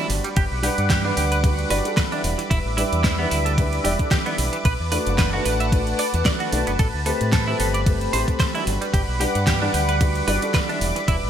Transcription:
Already playing: grand piano G3 D4, analog synth pad B5
0.00 grand piano F#4 D5
0.10 fingered electric bass G1, analog synth pad B4 F#5 D6, open hi-hat
0.24 clean electric guitar G3, closed hi-hat
0.36 fingered electric bass G1, clean electric guitar G4, kick, closed hi-hat, ride
0.51 fingered electric bass B1
0.63 grand piano G3 D4 B4 F#5, clean electric guitar G4, open hi-hat
0.78 fingered electric bass G2, closed hi-hat
0.90 clean electric guitar G4, kick, snare, closed hi-hat, ride
1.04 grand piano G3 D4 B4 F#5, clean electric guitar D4
1.17 fingered electric bass D2, clean electric guitar G4, open hi-hat
1.32 clean electric guitar B4, closed hi-hat
1.43 grand piano G3 D4 F#4 B4, kick, closed hi-hat, ride
1.59 closed hi-hat
1.70 fingered electric bass G1, grand piano G3 D4 F#4 D5, clean electric guitar B4, open hi-hat
1.85 grand piano G3 D4 F#4 A4, closed hi-hat
1.97 clean electric guitar B4, kick, snare, closed hi-hat, ride
2.11 grand piano G3 D4 E4 D5, clean electric guitar D4, closed hi-hat
2.24 fingered electric bass E1, analog synth pad E5 D6, open hi-hat
2.38 clean electric guitar E3, closed hi-hat
2.50 fingered electric bass E1, clean electric guitar E4, kick, closed hi-hat, ride
2.66 fingered electric bass A1
2.77 grand piano G3 D4 E4 B4, clean electric guitar E4, open hi-hat
2.92 fingered electric bass E2, closed hi-hat
3.04 clean electric guitar E4, kick, snare, closed hi-hat, ride
3.19 grand piano G3 D4 E4 B4, clean electric guitar B3
3.31 fingered electric bass D2, clean electric guitar E4, open hi-hat
3.45 clean electric guitar A4, closed hi-hat
3.58 grand piano G3 D4 E4 B4, kick, closed hi-hat, ride
3.73 closed hi-hat
3.84 fingered electric bass E1, grand piano G3 D4 E4 D5, clean electric guitar G4, open hi-hat
3.99 grand piano G3 D4 E4 A4, kick, closed hi-hat
4.11 clean electric guitar G4, kick, snare, closed hi-hat, ride
4.26 grand piano G3 D4 E4 D5, clean electric guitar B3, closed hi-hat
4.38 fingered electric bass B1, open hi-hat
4.53 clean electric guitar E3, closed hi-hat
4.65 fingered electric bass B1, clean electric guitar B4, analog synth pad F#5 A5, kick, closed hi-hat, ride
4.80 fingered electric bass E2
4.91 grand piano A3 D4 F#4 B4, clean electric guitar B4, open hi-hat
5.07 fingered electric bass F#1, closed hi-hat
5.18 clean electric guitar B4, kick, snare, closed hi-hat, ride
5.33 grand piano A3 D4 F#4 B4, clean electric guitar F#4
5.45 fingered electric bass A1, clean electric guitar B4, open hi-hat
5.60 clean electric guitar E5, closed hi-hat
5.72 grand piano A3 D4 F#4 B4, kick, closed hi-hat, ride
5.87 closed hi-hat
5.99 clean electric guitar D5, open hi-hat
6.14 fingered electric bass E2, closed hi-hat
6.25 grand piano A3 D4 F#4 B4, clean electric guitar D5, kick, snare, closed hi-hat, ride
6.40 clean electric guitar F#4, closed hi-hat
6.52 fingered electric bass B1, grand piano A3 D4 F#4 B4, open hi-hat
6.67 fingered electric bass F#1, clean electric guitar B3, closed hi-hat
6.79 fingered electric bass A1, clean electric guitar A4, analog synth pad B5, kick, closed hi-hat, ride
6.94 fingered electric bass D2
7.06 grand piano A3 C4 G4 B4, clean electric guitar A4, open hi-hat
7.21 fingered electric bass A2, closed hi-hat
7.32 clean electric guitar A4, kick, snare, closed hi-hat, ride
7.47 grand piano A3 C4 G4 B4, clean electric guitar E4
7.60 fingered electric bass G1, clean electric guitar A4, open hi-hat
7.74 clean electric guitar D5, closed hi-hat
7.86 grand piano A3 C4 G4 B4, kick, closed hi-hat, ride
8.01 closed hi-hat
8.13 fingered electric bass A1, grand piano A3 C4 G4 C5, clean electric guitar C5, open hi-hat
8.27 grand piano A3 C4 A4, kick, closed hi-hat
8.40 clean electric guitar C5, kick, snare, closed hi-hat, ride
8.54 grand piano G3 D4 F#4 D5, clean electric guitar E4, closed hi-hat
8.67 fingered electric bass G1, analog synth pad F#5 D6, open hi-hat
8.81 clean electric guitar G3, closed hi-hat
8.93 fingered electric bass G1, clean electric guitar G4, kick, closed hi-hat, ride
9.08 fingered electric bass B1
9.20 grand piano G3 D4 B4 F#5, clean electric guitar G4, open hi-hat
9.35 fingered electric bass G2, closed hi-hat
9.47 clean electric guitar G4, kick, snare, closed hi-hat, ride
9.62 grand piano G3 D4 B4 F#5, clean electric guitar D4
9.74 fingered electric bass D2, clean electric guitar G4, open hi-hat
9.89 clean electric guitar B4, closed hi-hat
10.01 grand piano G3 D4 F#4 B4, kick, closed hi-hat, ride
10.15 closed hi-hat
10.28 fingered electric bass G1, grand piano G3 D4 F#4 D5, clean electric guitar B4, open hi-hat
10.42 grand piano G3 D4 F#4 A4, closed hi-hat
10.54 clean electric guitar B4, kick, snare, closed hi-hat, ride
10.68 grand piano G3 D4 E4 D5, clean electric guitar D4, closed hi-hat
10.81 fingered electric bass E1, analog synth pad B4 E5, open hi-hat
10.96 clean electric guitar E3, closed hi-hat
11.08 fingered electric bass E1, clean electric guitar E4, kick, closed hi-hat, ride
11.23 fingered electric bass A1

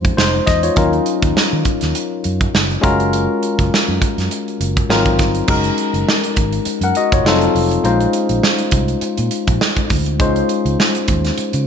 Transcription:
Already playing: tine electric piano G#3 C#4 D#4 F4 C5
0.05 kick, closed hi-hat
0.17 fingered electric bass F1, tine electric piano D#4 C5, snare
0.47 fingered electric bass E2, tine electric piano D#5, kick, snare, closed hi-hat
0.63 tine electric piano F4 C#5, closed hi-hat
0.75 fingered electric bass D#2, tine electric piano F#3 C#4 D#4 F4 A#4, kick, closed hi-hat
0.93 closed hi-hat
1.06 closed hi-hat
1.22 fingered electric bass D#2, kick, closed hi-hat
1.36 muted fingered electric bass stroke, snare
1.53 fingered electric bass D#3
1.65 kick, closed hi-hat
1.81 fingered electric bass D#2, snare, closed hi-hat
1.95 closed hi-hat
2.24 fingered electric bass F#2, closed hi-hat
2.41 kick, closed hi-hat
2.55 fingered electric bass F#1, snare
2.70 closed hi-hat
2.81 fingered electric bass F#1, tine electric piano G#3 C#4 F4 F#4 A#4, kick, closed hi-hat
3.00 closed hi-hat
3.13 closed hi-hat
3.43 closed hi-hat
3.59 fingered electric bass F#1, kick, closed hi-hat
3.74 snare
3.88 fingered electric bass F#2
4.02 kick, closed hi-hat
4.18 fingered electric bass F#2, snare, closed hi-hat
4.31 closed hi-hat
4.48 closed hi-hat
4.60 fingered electric bass F#1, closed hi-hat
4.77 kick, closed hi-hat
4.89 fingered electric bass G#1, tine electric piano F#3 C4 D#4 F4 A#4, snare
5.06 kick, closed hi-hat
5.19 fingered electric bass G1, kick, snare, closed hi-hat
5.35 closed hi-hat
5.48 fingered electric bass F#1, tine electric piano G#3 C#4 D#4 F#4 A#4, kick, crash
5.64 closed hi-hat
5.78 closed hi-hat
5.94 fingered electric bass F#1, closed hi-hat
6.09 snare
6.24 closed hi-hat
6.36 fingered electric bass G#1, kick, closed hi-hat
6.53 closed hi-hat
6.65 muted fingered electric bass stroke, closed hi-hat
6.81 fingered electric bass F#2, tine electric piano A#4 F#5, closed hi-hat
6.95 tine electric piano F#4 D#5, closed hi-hat
7.12 fingered electric bass F#1, tine electric piano F4 C#5, kick, closed hi-hat
7.25 fingered electric bass F1, tine electric piano F#3 C4 D#4 F4 A4, snare
7.41 closed hi-hat
7.55 fingered electric bass F1, open hi-hat
7.71 closed hi-hat
7.83 fingered electric bass A#1, tine electric piano G#3 C#4 D#4 F4 C5, closed hi-hat
8.00 closed hi-hat
8.13 closed hi-hat
8.29 fingered electric bass A#1, closed hi-hat
8.43 snare
8.59 closed hi-hat
8.71 fingered electric bass C2, kick, closed hi-hat
8.88 closed hi-hat
9.01 muted fingered electric bass stroke, closed hi-hat
9.17 fingered electric bass A#2, closed hi-hat
9.31 closed hi-hat
9.47 fingered electric bass A#1, kick, closed hi-hat
9.61 snare
9.77 kick, closed hi-hat
9.90 fingered electric bass D2, kick, open hi-hat
10.06 closed hi-hat
10.19 fingered electric bass C#2, tine electric piano G#3 C#4 D#4 F4 C5, kick, closed hi-hat
10.36 closed hi-hat
10.49 closed hi-hat
10.65 fingered electric bass C#2, closed hi-hat
10.80 snare
10.95 closed hi-hat
11.08 fingered electric bass D#2, kick, closed hi-hat
11.25 snare, closed hi-hat
11.38 muted fingered electric bass stroke, closed hi-hat
11.53 fingered electric bass C#3, closed hi-hat

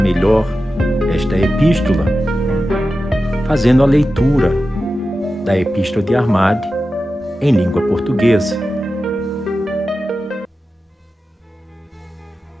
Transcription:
Already playing: 808-style bass F1, tine electric piano G#3 C4 F4, synth keys C5
0.16 synth keys D5
0.77 808-style bass F1, tine electric piano G#3 C4, synth keys C5
0.82 tine electric piano F4
1.01 synth keys G#4
1.38 tine electric piano G3
1.43 808-style bass D#1, tine electric piano A#3, synth keys D#5
1.48 tine electric piano D#4
1.75 808-style bass A#1, synth keys C5
1.85 synth keys D5
2.07 808-style bass D#1, synth keys C5
2.27 synth keys A#4
2.49 string section G2 A#2 D#3
2.70 string section A#2 D#3 G3, synth keys G4
2.91 synth keys D5
3.12 808-style bass D#1, synth keys D#5
3.33 synth keys A#4
3.54 synth keys C5
4.18 808-style bass D#1, synth keys A#4
4.39 synth keys G4
4.76 tine electric piano G#3
4.81 tine electric piano C4, synth keys F5
4.86 tine electric piano F4
5.13 synth keys D5
5.23 synth keys D#5
5.45 synth keys D5
5.66 synth keys C5
6.08 synth keys G#4
6.29 synth keys D#5
6.50 synth keys F5
6.72 synth keys C5
6.92 synth keys D5
7.53 tine electric piano G#3 C4, synth keys C5
7.58 tine electric piano F4
7.77 synth keys G#4
8.14 tine electric piano G3
8.19 tine electric piano A#3, synth keys D#5
8.24 tine electric piano D#4
8.51 synth keys C5
8.62 synth keys D5
8.83 synth keys C5
9.04 synth keys A#4
9.46 synth keys G4
9.67 synth keys D5
9.88 synth keys D#5
10.09 synth keys A#4
10.30 synth keys C5

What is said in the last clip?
melhor esta epístola, fazendo a leitura da Epístola de Armade em língua portuguesa.